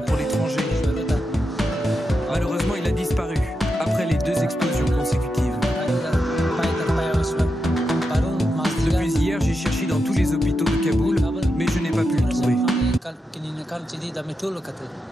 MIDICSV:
0, 0, Header, 1, 7, 480
1, 0, Start_track
1, 0, Tempo, 504202
1, 78, Time_signature, 4, 2, 24, 8
1, 12359, End_track
2, 0, Start_track
2, 0, Title_t, "Analog synth pad"
2, 0, Program_c, 0, 89
2, 3918, Note_on_c, 0, 59, 82
2, 3918, Note_on_c, 0, 62, 74
2, 3918, Note_on_c, 0, 66, 88
2, 5819, Note_off_c, 0, 59, 0
2, 5819, Note_off_c, 0, 62, 0
2, 5819, Note_off_c, 0, 66, 0
2, 5838, Note_on_c, 0, 52, 84
2, 5838, Note_on_c, 0, 64, 73
2, 5838, Note_on_c, 0, 67, 74
2, 5838, Note_on_c, 0, 71, 91
2, 7739, Note_off_c, 0, 52, 0
2, 7739, Note_off_c, 0, 64, 0
2, 7739, Note_off_c, 0, 67, 0
2, 7739, Note_off_c, 0, 71, 0
2, 12359, End_track
3, 0, Start_track
3, 0, Title_t, "Soft synth lead"
3, 0, Program_c, 1, 80
3, 79, Note_on_c, 1, 72, 114
3, 558, Note_on_c, 1, 71, 97
3, 573, Note_off_c, 1, 72, 0
3, 798, Note_on_c, 1, 69, 88
3, 812, Note_off_c, 1, 71, 0
3, 1278, Note_off_c, 1, 69, 0
3, 1517, Note_on_c, 1, 74, 117
3, 1996, Note_on_c, 1, 72, 115
3, 2011, Note_off_c, 1, 74, 0
3, 2477, Note_on_c, 1, 71, 97
3, 2491, Note_off_c, 1, 72, 0
3, 2717, Note_on_c, 1, 69, 90
3, 2732, Note_off_c, 1, 71, 0
3, 3198, Note_off_c, 1, 69, 0
3, 3439, Note_on_c, 1, 76, 115
3, 3885, Note_off_c, 1, 76, 0
3, 3918, Note_on_c, 1, 74, 113
3, 4364, Note_off_c, 1, 74, 0
3, 4397, Note_on_c, 1, 72, 94
3, 4621, Note_off_c, 1, 72, 0
3, 4638, Note_on_c, 1, 71, 86
3, 5084, Note_off_c, 1, 71, 0
3, 5359, Note_on_c, 1, 74, 116
3, 5582, Note_off_c, 1, 74, 0
3, 5597, Note_on_c, 1, 72, 100
3, 5706, Note_off_c, 1, 72, 0
3, 5838, Note_on_c, 1, 71, 112
3, 6197, Note_on_c, 1, 69, 104
3, 6212, Note_off_c, 1, 71, 0
3, 6557, Note_on_c, 1, 67, 91
3, 6571, Note_off_c, 1, 69, 0
3, 7272, Note_off_c, 1, 67, 0
3, 7278, Note_on_c, 1, 59, 108
3, 7501, Note_off_c, 1, 59, 0
3, 7518, Note_on_c, 1, 59, 104
3, 7759, Note_on_c, 1, 60, 122
3, 7773, Note_off_c, 1, 59, 0
3, 8233, Note_off_c, 1, 60, 0
3, 8239, Note_on_c, 1, 64, 110
3, 8461, Note_off_c, 1, 64, 0
3, 8478, Note_on_c, 1, 64, 112
3, 8719, Note_on_c, 1, 62, 117
3, 8733, Note_off_c, 1, 64, 0
3, 8953, Note_off_c, 1, 62, 0
3, 8958, Note_on_c, 1, 60, 107
3, 9181, Note_off_c, 1, 60, 0
3, 9198, Note_on_c, 1, 60, 111
3, 9421, Note_off_c, 1, 60, 0
3, 9437, Note_on_c, 1, 60, 107
3, 9661, Note_off_c, 1, 60, 0
3, 9678, Note_on_c, 1, 62, 118
3, 10124, Note_off_c, 1, 62, 0
3, 10158, Note_on_c, 1, 64, 112
3, 10381, Note_off_c, 1, 64, 0
3, 10399, Note_on_c, 1, 64, 110
3, 10639, Note_on_c, 1, 62, 114
3, 10653, Note_off_c, 1, 64, 0
3, 10874, Note_off_c, 1, 62, 0
3, 10880, Note_on_c, 1, 60, 105
3, 11120, Note_on_c, 1, 64, 116
3, 11134, Note_off_c, 1, 60, 0
3, 11480, Note_on_c, 1, 62, 98
3, 11494, Note_off_c, 1, 64, 0
3, 11593, Note_off_c, 1, 62, 0
3, 11599, Note_on_c, 1, 59, 115
3, 12280, Note_off_c, 1, 59, 0
3, 12319, Note_on_c, 1, 59, 114
3, 12359, Note_off_c, 1, 59, 0
3, 12359, End_track
4, 0, Start_track
4, 0, Title_t, "Analog polysynth"
4, 0, Program_c, 2, 90
4, 78, Note_on_c, 2, 60, 71
4, 78, Note_on_c, 2, 64, 62
4, 78, Note_on_c, 2, 69, 75
4, 1960, Note_off_c, 2, 60, 0
4, 1960, Note_off_c, 2, 64, 0
4, 1960, Note_off_c, 2, 69, 0
4, 1997, Note_on_c, 2, 62, 69
4, 1997, Note_on_c, 2, 64, 65
4, 1997, Note_on_c, 2, 66, 77
4, 3879, Note_off_c, 2, 62, 0
4, 3879, Note_off_c, 2, 64, 0
4, 3879, Note_off_c, 2, 66, 0
4, 3916, Note_on_c, 2, 59, 70
4, 3916, Note_on_c, 2, 62, 65
4, 3917, Note_on_c, 2, 66, 76
4, 5799, Note_off_c, 2, 59, 0
4, 5799, Note_off_c, 2, 62, 0
4, 5799, Note_off_c, 2, 66, 0
4, 5837, Note_on_c, 2, 59, 69
4, 5837, Note_on_c, 2, 64, 66
4, 5837, Note_on_c, 2, 67, 78
4, 7719, Note_off_c, 2, 59, 0
4, 7719, Note_off_c, 2, 64, 0
4, 7719, Note_off_c, 2, 67, 0
4, 7757, Note_on_c, 2, 60, 64
4, 7758, Note_on_c, 2, 52, 69
4, 7758, Note_on_c, 2, 57, 62
4, 7758, Note_on_c, 2, 64, 75
4, 9640, Note_off_c, 2, 52, 0
4, 9640, Note_off_c, 2, 57, 0
4, 9640, Note_off_c, 2, 60, 0
4, 9640, Note_off_c, 2, 64, 0
4, 9677, Note_on_c, 2, 54, 71
4, 9677, Note_on_c, 2, 62, 64
4, 9677, Note_on_c, 2, 64, 78
4, 9678, Note_on_c, 2, 57, 64
4, 11559, Note_off_c, 2, 54, 0
4, 11559, Note_off_c, 2, 62, 0
4, 11559, Note_off_c, 2, 64, 0
4, 11560, Note_off_c, 2, 57, 0
4, 11597, Note_on_c, 2, 59, 63
4, 11597, Note_on_c, 2, 62, 64
4, 11598, Note_on_c, 2, 54, 68
4, 11598, Note_on_c, 2, 66, 76
4, 12359, Note_off_c, 2, 54, 0
4, 12359, Note_off_c, 2, 59, 0
4, 12359, Note_off_c, 2, 62, 0
4, 12359, Note_off_c, 2, 66, 0
4, 12359, End_track
5, 0, Start_track
5, 0, Title_t, "Synth arpeggio sound"
5, 0, Program_c, 3, 84
5, 78, Note_on_c, 3, 52, 89
5, 183, Note_off_c, 3, 52, 0
5, 199, Note_on_c, 3, 57, 76
5, 303, Note_off_c, 3, 57, 0
5, 318, Note_on_c, 3, 52, 72
5, 423, Note_off_c, 3, 52, 0
5, 438, Note_on_c, 3, 60, 94
5, 543, Note_off_c, 3, 60, 0
5, 558, Note_on_c, 3, 52, 71
5, 663, Note_off_c, 3, 52, 0
5, 678, Note_on_c, 3, 64, 84
5, 783, Note_off_c, 3, 64, 0
5, 918, Note_on_c, 3, 76, 86
5, 1023, Note_off_c, 3, 76, 0
5, 1038, Note_on_c, 3, 52, 73
5, 1143, Note_off_c, 3, 52, 0
5, 1277, Note_on_c, 3, 52, 75
5, 1382, Note_off_c, 3, 52, 0
5, 1517, Note_on_c, 3, 52, 84
5, 1622, Note_off_c, 3, 52, 0
5, 1638, Note_on_c, 3, 88, 89
5, 1743, Note_off_c, 3, 88, 0
5, 1757, Note_on_c, 3, 52, 76
5, 1862, Note_off_c, 3, 52, 0
5, 1877, Note_on_c, 3, 57, 91
5, 1982, Note_off_c, 3, 57, 0
5, 1997, Note_on_c, 3, 54, 91
5, 2102, Note_off_c, 3, 54, 0
5, 2117, Note_on_c, 3, 57, 78
5, 2222, Note_off_c, 3, 57, 0
5, 2237, Note_on_c, 3, 54, 76
5, 2342, Note_off_c, 3, 54, 0
5, 2357, Note_on_c, 3, 62, 95
5, 2462, Note_off_c, 3, 62, 0
5, 2477, Note_on_c, 3, 54, 70
5, 2582, Note_off_c, 3, 54, 0
5, 2598, Note_on_c, 3, 64, 84
5, 2703, Note_off_c, 3, 64, 0
5, 2838, Note_on_c, 3, 66, 90
5, 2943, Note_off_c, 3, 66, 0
5, 2958, Note_on_c, 3, 54, 72
5, 3063, Note_off_c, 3, 54, 0
5, 3197, Note_on_c, 3, 54, 76
5, 3302, Note_off_c, 3, 54, 0
5, 3437, Note_on_c, 3, 54, 85
5, 3542, Note_off_c, 3, 54, 0
5, 3557, Note_on_c, 3, 76, 88
5, 3662, Note_off_c, 3, 76, 0
5, 3677, Note_on_c, 3, 54, 76
5, 3782, Note_off_c, 3, 54, 0
5, 3797, Note_on_c, 3, 57, 90
5, 3902, Note_off_c, 3, 57, 0
5, 3917, Note_on_c, 3, 54, 91
5, 4022, Note_off_c, 3, 54, 0
5, 4037, Note_on_c, 3, 59, 75
5, 4142, Note_off_c, 3, 59, 0
5, 4157, Note_on_c, 3, 54, 74
5, 4262, Note_off_c, 3, 54, 0
5, 4277, Note_on_c, 3, 62, 96
5, 4383, Note_off_c, 3, 62, 0
5, 4397, Note_on_c, 3, 54, 73
5, 4502, Note_off_c, 3, 54, 0
5, 4518, Note_on_c, 3, 66, 84
5, 4623, Note_off_c, 3, 66, 0
5, 4757, Note_on_c, 3, 78, 88
5, 4862, Note_off_c, 3, 78, 0
5, 4878, Note_on_c, 3, 54, 72
5, 4983, Note_off_c, 3, 54, 0
5, 5117, Note_on_c, 3, 54, 77
5, 5222, Note_off_c, 3, 54, 0
5, 5358, Note_on_c, 3, 54, 85
5, 5463, Note_off_c, 3, 54, 0
5, 5478, Note_on_c, 3, 90, 86
5, 5583, Note_off_c, 3, 90, 0
5, 5598, Note_on_c, 3, 54, 75
5, 5703, Note_off_c, 3, 54, 0
5, 5718, Note_on_c, 3, 59, 94
5, 5823, Note_off_c, 3, 59, 0
5, 5838, Note_on_c, 3, 55, 90
5, 5943, Note_off_c, 3, 55, 0
5, 5958, Note_on_c, 3, 59, 77
5, 6063, Note_off_c, 3, 59, 0
5, 6078, Note_on_c, 3, 55, 75
5, 6183, Note_off_c, 3, 55, 0
5, 6198, Note_on_c, 3, 64, 93
5, 6303, Note_off_c, 3, 64, 0
5, 6318, Note_on_c, 3, 55, 75
5, 6423, Note_off_c, 3, 55, 0
5, 6438, Note_on_c, 3, 67, 85
5, 6543, Note_off_c, 3, 67, 0
5, 6677, Note_on_c, 3, 79, 87
5, 6782, Note_off_c, 3, 79, 0
5, 6798, Note_on_c, 3, 55, 72
5, 6903, Note_off_c, 3, 55, 0
5, 7037, Note_on_c, 3, 55, 77
5, 7142, Note_off_c, 3, 55, 0
5, 7278, Note_on_c, 3, 55, 88
5, 7383, Note_off_c, 3, 55, 0
5, 7398, Note_on_c, 3, 91, 88
5, 7503, Note_off_c, 3, 91, 0
5, 7518, Note_on_c, 3, 55, 76
5, 7623, Note_off_c, 3, 55, 0
5, 7637, Note_on_c, 3, 59, 93
5, 7742, Note_off_c, 3, 59, 0
5, 12359, End_track
6, 0, Start_track
6, 0, Title_t, "FM bass"
6, 0, Program_c, 4, 39
6, 77, Note_on_c, 4, 33, 109
6, 171, Note_off_c, 4, 33, 0
6, 318, Note_on_c, 4, 45, 99
6, 412, Note_off_c, 4, 45, 0
6, 678, Note_on_c, 4, 33, 94
6, 772, Note_off_c, 4, 33, 0
6, 798, Note_on_c, 4, 33, 101
6, 892, Note_off_c, 4, 33, 0
6, 1037, Note_on_c, 4, 33, 105
6, 1131, Note_off_c, 4, 33, 0
6, 1278, Note_on_c, 4, 45, 108
6, 1372, Note_off_c, 4, 45, 0
6, 1517, Note_on_c, 4, 33, 106
6, 1611, Note_off_c, 4, 33, 0
6, 1758, Note_on_c, 4, 45, 99
6, 1852, Note_off_c, 4, 45, 0
6, 1997, Note_on_c, 4, 33, 110
6, 2091, Note_off_c, 4, 33, 0
6, 2238, Note_on_c, 4, 33, 107
6, 2332, Note_off_c, 4, 33, 0
6, 2478, Note_on_c, 4, 33, 101
6, 2572, Note_off_c, 4, 33, 0
6, 2718, Note_on_c, 4, 45, 96
6, 2812, Note_off_c, 4, 45, 0
6, 2957, Note_on_c, 4, 33, 108
6, 3051, Note_off_c, 4, 33, 0
6, 3198, Note_on_c, 4, 33, 105
6, 3292, Note_off_c, 4, 33, 0
6, 3438, Note_on_c, 4, 33, 104
6, 3532, Note_off_c, 4, 33, 0
6, 3677, Note_on_c, 4, 45, 103
6, 3771, Note_off_c, 4, 45, 0
6, 3917, Note_on_c, 4, 35, 107
6, 4011, Note_off_c, 4, 35, 0
6, 4158, Note_on_c, 4, 47, 106
6, 4252, Note_off_c, 4, 47, 0
6, 4518, Note_on_c, 4, 35, 93
6, 4612, Note_off_c, 4, 35, 0
6, 4638, Note_on_c, 4, 35, 97
6, 4732, Note_off_c, 4, 35, 0
6, 4877, Note_on_c, 4, 35, 113
6, 4971, Note_off_c, 4, 35, 0
6, 5117, Note_on_c, 4, 47, 97
6, 5211, Note_off_c, 4, 47, 0
6, 5358, Note_on_c, 4, 35, 101
6, 5452, Note_off_c, 4, 35, 0
6, 5598, Note_on_c, 4, 47, 104
6, 5692, Note_off_c, 4, 47, 0
6, 5837, Note_on_c, 4, 40, 109
6, 5931, Note_off_c, 4, 40, 0
6, 6078, Note_on_c, 4, 40, 102
6, 6172, Note_off_c, 4, 40, 0
6, 6318, Note_on_c, 4, 40, 107
6, 6412, Note_off_c, 4, 40, 0
6, 6558, Note_on_c, 4, 52, 106
6, 6652, Note_off_c, 4, 52, 0
6, 6797, Note_on_c, 4, 40, 112
6, 6891, Note_off_c, 4, 40, 0
6, 7038, Note_on_c, 4, 40, 106
6, 7132, Note_off_c, 4, 40, 0
6, 7278, Note_on_c, 4, 40, 104
6, 7372, Note_off_c, 4, 40, 0
6, 7518, Note_on_c, 4, 52, 106
6, 7612, Note_off_c, 4, 52, 0
6, 7757, Note_on_c, 4, 33, 115
6, 7851, Note_off_c, 4, 33, 0
6, 7998, Note_on_c, 4, 45, 100
6, 8092, Note_off_c, 4, 45, 0
6, 8358, Note_on_c, 4, 33, 94
6, 8452, Note_off_c, 4, 33, 0
6, 8478, Note_on_c, 4, 33, 101
6, 8572, Note_off_c, 4, 33, 0
6, 8718, Note_on_c, 4, 33, 106
6, 8812, Note_off_c, 4, 33, 0
6, 8958, Note_on_c, 4, 45, 108
6, 9052, Note_off_c, 4, 45, 0
6, 9197, Note_on_c, 4, 33, 107
6, 9291, Note_off_c, 4, 33, 0
6, 9437, Note_on_c, 4, 45, 98
6, 9531, Note_off_c, 4, 45, 0
6, 9677, Note_on_c, 4, 33, 108
6, 9771, Note_off_c, 4, 33, 0
6, 9918, Note_on_c, 4, 33, 105
6, 10012, Note_off_c, 4, 33, 0
6, 10158, Note_on_c, 4, 33, 106
6, 10252, Note_off_c, 4, 33, 0
6, 10399, Note_on_c, 4, 45, 98
6, 10492, Note_off_c, 4, 45, 0
6, 10637, Note_on_c, 4, 33, 111
6, 10731, Note_off_c, 4, 33, 0
6, 10878, Note_on_c, 4, 33, 106
6, 10972, Note_off_c, 4, 33, 0
6, 11117, Note_on_c, 4, 33, 102
6, 11211, Note_off_c, 4, 33, 0
6, 11357, Note_on_c, 4, 45, 106
6, 11451, Note_off_c, 4, 45, 0
6, 11597, Note_on_c, 4, 35, 113
6, 11691, Note_off_c, 4, 35, 0
6, 11837, Note_on_c, 4, 47, 107
6, 11931, Note_off_c, 4, 47, 0
6, 12198, Note_on_c, 4, 35, 97
6, 12292, Note_off_c, 4, 35, 0
6, 12318, Note_on_c, 4, 35, 97
6, 12359, Note_off_c, 4, 35, 0
6, 12359, End_track
7, 0, Start_track
7, 0, Title_t, "Drums"
7, 77, Note_on_c, 9, 36, 123
7, 77, Note_on_c, 9, 42, 66
7, 77, Note_on_c, 9, 49, 100
7, 172, Note_off_c, 9, 42, 0
7, 172, Note_off_c, 9, 49, 0
7, 173, Note_off_c, 9, 36, 0
7, 315, Note_on_c, 9, 42, 74
7, 411, Note_off_c, 9, 42, 0
7, 557, Note_on_c, 9, 38, 110
7, 557, Note_on_c, 9, 39, 93
7, 560, Note_on_c, 9, 42, 75
7, 652, Note_off_c, 9, 38, 0
7, 652, Note_off_c, 9, 39, 0
7, 655, Note_off_c, 9, 42, 0
7, 796, Note_on_c, 9, 42, 76
7, 798, Note_on_c, 9, 36, 90
7, 891, Note_off_c, 9, 42, 0
7, 894, Note_off_c, 9, 36, 0
7, 1037, Note_on_c, 9, 36, 90
7, 1038, Note_on_c, 9, 42, 74
7, 1133, Note_off_c, 9, 36, 0
7, 1133, Note_off_c, 9, 42, 0
7, 1277, Note_on_c, 9, 42, 77
7, 1278, Note_on_c, 9, 36, 90
7, 1373, Note_off_c, 9, 36, 0
7, 1373, Note_off_c, 9, 42, 0
7, 1516, Note_on_c, 9, 42, 64
7, 1517, Note_on_c, 9, 38, 106
7, 1517, Note_on_c, 9, 39, 87
7, 1612, Note_off_c, 9, 42, 0
7, 1613, Note_off_c, 9, 38, 0
7, 1613, Note_off_c, 9, 39, 0
7, 1756, Note_on_c, 9, 46, 74
7, 1852, Note_off_c, 9, 46, 0
7, 1997, Note_on_c, 9, 36, 120
7, 1997, Note_on_c, 9, 42, 66
7, 2092, Note_off_c, 9, 36, 0
7, 2092, Note_off_c, 9, 42, 0
7, 2236, Note_on_c, 9, 42, 72
7, 2331, Note_off_c, 9, 42, 0
7, 2477, Note_on_c, 9, 38, 116
7, 2477, Note_on_c, 9, 39, 91
7, 2479, Note_on_c, 9, 42, 75
7, 2572, Note_off_c, 9, 38, 0
7, 2572, Note_off_c, 9, 39, 0
7, 2575, Note_off_c, 9, 42, 0
7, 2716, Note_on_c, 9, 42, 73
7, 2718, Note_on_c, 9, 36, 87
7, 2811, Note_off_c, 9, 42, 0
7, 2813, Note_off_c, 9, 36, 0
7, 2957, Note_on_c, 9, 36, 93
7, 2958, Note_on_c, 9, 42, 74
7, 3052, Note_off_c, 9, 36, 0
7, 3053, Note_off_c, 9, 42, 0
7, 3197, Note_on_c, 9, 36, 87
7, 3197, Note_on_c, 9, 42, 75
7, 3292, Note_off_c, 9, 42, 0
7, 3293, Note_off_c, 9, 36, 0
7, 3436, Note_on_c, 9, 42, 64
7, 3437, Note_on_c, 9, 38, 107
7, 3437, Note_on_c, 9, 39, 86
7, 3532, Note_off_c, 9, 42, 0
7, 3533, Note_off_c, 9, 38, 0
7, 3533, Note_off_c, 9, 39, 0
7, 3677, Note_on_c, 9, 46, 74
7, 3772, Note_off_c, 9, 46, 0
7, 3917, Note_on_c, 9, 36, 126
7, 3917, Note_on_c, 9, 42, 68
7, 4012, Note_off_c, 9, 36, 0
7, 4012, Note_off_c, 9, 42, 0
7, 4156, Note_on_c, 9, 42, 74
7, 4252, Note_off_c, 9, 42, 0
7, 4397, Note_on_c, 9, 38, 117
7, 4397, Note_on_c, 9, 39, 96
7, 4400, Note_on_c, 9, 42, 76
7, 4492, Note_off_c, 9, 38, 0
7, 4492, Note_off_c, 9, 39, 0
7, 4495, Note_off_c, 9, 42, 0
7, 4636, Note_on_c, 9, 42, 77
7, 4638, Note_on_c, 9, 36, 92
7, 4731, Note_off_c, 9, 42, 0
7, 4733, Note_off_c, 9, 36, 0
7, 4877, Note_on_c, 9, 36, 93
7, 4878, Note_on_c, 9, 42, 75
7, 4973, Note_off_c, 9, 36, 0
7, 4973, Note_off_c, 9, 42, 0
7, 5118, Note_on_c, 9, 36, 92
7, 5118, Note_on_c, 9, 42, 74
7, 5213, Note_off_c, 9, 36, 0
7, 5213, Note_off_c, 9, 42, 0
7, 5357, Note_on_c, 9, 42, 63
7, 5358, Note_on_c, 9, 38, 106
7, 5358, Note_on_c, 9, 39, 85
7, 5452, Note_off_c, 9, 42, 0
7, 5453, Note_off_c, 9, 38, 0
7, 5453, Note_off_c, 9, 39, 0
7, 5598, Note_on_c, 9, 46, 71
7, 5693, Note_off_c, 9, 46, 0
7, 5837, Note_on_c, 9, 36, 122
7, 5837, Note_on_c, 9, 42, 70
7, 5932, Note_off_c, 9, 36, 0
7, 5932, Note_off_c, 9, 42, 0
7, 6076, Note_on_c, 9, 42, 74
7, 6171, Note_off_c, 9, 42, 0
7, 6317, Note_on_c, 9, 38, 121
7, 6317, Note_on_c, 9, 39, 98
7, 6320, Note_on_c, 9, 42, 77
7, 6412, Note_off_c, 9, 38, 0
7, 6412, Note_off_c, 9, 39, 0
7, 6415, Note_off_c, 9, 42, 0
7, 6557, Note_on_c, 9, 42, 76
7, 6558, Note_on_c, 9, 36, 91
7, 6652, Note_off_c, 9, 42, 0
7, 6653, Note_off_c, 9, 36, 0
7, 6797, Note_on_c, 9, 36, 97
7, 6798, Note_on_c, 9, 42, 74
7, 6893, Note_off_c, 9, 36, 0
7, 6893, Note_off_c, 9, 42, 0
7, 7038, Note_on_c, 9, 36, 93
7, 7038, Note_on_c, 9, 42, 77
7, 7133, Note_off_c, 9, 36, 0
7, 7133, Note_off_c, 9, 42, 0
7, 7277, Note_on_c, 9, 39, 60
7, 7277, Note_on_c, 9, 42, 66
7, 7372, Note_off_c, 9, 42, 0
7, 7373, Note_off_c, 9, 39, 0
7, 7397, Note_on_c, 9, 39, 67
7, 7492, Note_off_c, 9, 39, 0
7, 7517, Note_on_c, 9, 39, 97
7, 7517, Note_on_c, 9, 42, 78
7, 7612, Note_off_c, 9, 39, 0
7, 7612, Note_off_c, 9, 42, 0
7, 7637, Note_on_c, 9, 39, 94
7, 7732, Note_off_c, 9, 39, 0
7, 7756, Note_on_c, 9, 42, 70
7, 7757, Note_on_c, 9, 36, 123
7, 7851, Note_off_c, 9, 42, 0
7, 7852, Note_off_c, 9, 36, 0
7, 7996, Note_on_c, 9, 42, 76
7, 8091, Note_off_c, 9, 42, 0
7, 8237, Note_on_c, 9, 38, 116
7, 8237, Note_on_c, 9, 39, 94
7, 8239, Note_on_c, 9, 42, 78
7, 8332, Note_off_c, 9, 38, 0
7, 8332, Note_off_c, 9, 39, 0
7, 8335, Note_off_c, 9, 42, 0
7, 8476, Note_on_c, 9, 42, 79
7, 8478, Note_on_c, 9, 36, 90
7, 8571, Note_off_c, 9, 42, 0
7, 8573, Note_off_c, 9, 36, 0
7, 8717, Note_on_c, 9, 36, 91
7, 8718, Note_on_c, 9, 42, 78
7, 8813, Note_off_c, 9, 36, 0
7, 8813, Note_off_c, 9, 42, 0
7, 8958, Note_on_c, 9, 36, 91
7, 8958, Note_on_c, 9, 42, 77
7, 9053, Note_off_c, 9, 36, 0
7, 9053, Note_off_c, 9, 42, 0
7, 9197, Note_on_c, 9, 42, 69
7, 9198, Note_on_c, 9, 38, 109
7, 9198, Note_on_c, 9, 39, 86
7, 9292, Note_off_c, 9, 42, 0
7, 9293, Note_off_c, 9, 38, 0
7, 9293, Note_off_c, 9, 39, 0
7, 9438, Note_on_c, 9, 46, 73
7, 9533, Note_off_c, 9, 46, 0
7, 9677, Note_on_c, 9, 36, 127
7, 9677, Note_on_c, 9, 42, 70
7, 9772, Note_off_c, 9, 36, 0
7, 9773, Note_off_c, 9, 42, 0
7, 9917, Note_on_c, 9, 42, 74
7, 10012, Note_off_c, 9, 42, 0
7, 10157, Note_on_c, 9, 38, 118
7, 10157, Note_on_c, 9, 39, 96
7, 10160, Note_on_c, 9, 42, 80
7, 10252, Note_off_c, 9, 38, 0
7, 10252, Note_off_c, 9, 39, 0
7, 10255, Note_off_c, 9, 42, 0
7, 10398, Note_on_c, 9, 36, 92
7, 10398, Note_on_c, 9, 42, 79
7, 10493, Note_off_c, 9, 42, 0
7, 10494, Note_off_c, 9, 36, 0
7, 10637, Note_on_c, 9, 36, 98
7, 10638, Note_on_c, 9, 42, 75
7, 10733, Note_off_c, 9, 36, 0
7, 10733, Note_off_c, 9, 42, 0
7, 10878, Note_on_c, 9, 36, 93
7, 10878, Note_on_c, 9, 42, 76
7, 10973, Note_off_c, 9, 36, 0
7, 10973, Note_off_c, 9, 42, 0
7, 11116, Note_on_c, 9, 42, 67
7, 11117, Note_on_c, 9, 38, 109
7, 11117, Note_on_c, 9, 39, 92
7, 11211, Note_off_c, 9, 42, 0
7, 11212, Note_off_c, 9, 38, 0
7, 11212, Note_off_c, 9, 39, 0
7, 11357, Note_on_c, 9, 46, 76
7, 11452, Note_off_c, 9, 46, 0
7, 11597, Note_on_c, 9, 36, 127
7, 11597, Note_on_c, 9, 42, 70
7, 11692, Note_off_c, 9, 36, 0
7, 11692, Note_off_c, 9, 42, 0
7, 11836, Note_on_c, 9, 42, 74
7, 11931, Note_off_c, 9, 42, 0
7, 12077, Note_on_c, 9, 38, 117
7, 12077, Note_on_c, 9, 39, 98
7, 12080, Note_on_c, 9, 42, 77
7, 12172, Note_off_c, 9, 38, 0
7, 12172, Note_off_c, 9, 39, 0
7, 12175, Note_off_c, 9, 42, 0
7, 12316, Note_on_c, 9, 42, 81
7, 12318, Note_on_c, 9, 36, 90
7, 12359, Note_off_c, 9, 36, 0
7, 12359, Note_off_c, 9, 42, 0
7, 12359, End_track
0, 0, End_of_file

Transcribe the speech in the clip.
pour l'étranger. Malheureusement, il a disparu après les deux explosions consécutives. Depuis hier, j'ai cherché dans tous les hôpitaux de Kaboul, mais je n'ai pas pu le trouver.